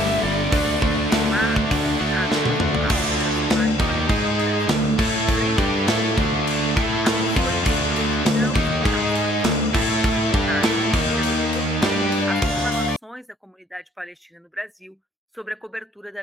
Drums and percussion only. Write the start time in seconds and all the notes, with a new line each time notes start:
0.52 kick, open hi-hat
0.82 kick
1.12 snare, open hi-hat
1.56 kick
1.71 kick, open hi-hat
2.32 snare
2.45 high tom
2.60 mid tom
2.75 floor tom
2.90 kick, crash
3.20 crash
3.50 snare, crash
3.80 kick, crash
4.09 kick, crash
4.39 crash
4.69 snare, crash
4.99 kick, crash
5.29 kick, crash
5.58 kick, crash
5.88 snare, crash
6.18 kick, crash
6.47 crash
6.77 kick, crash
7.06 snare, crash
7.36 kick, crash
7.66 kick, crash
7.96 crash
8.26 snare, crash
8.56 kick, crash
8.85 kick, crash
9.15 crash
9.44 snare, crash
9.74 kick, crash
10.04 kick, crash
10.34 kick, crash
10.63 snare, crash
10.94 kick, crash
11.23 crash
11.53 crash
11.82 snare, crash
12.12 crash
12.42 kick, crash
12.58 snare
12.72 open hi-hat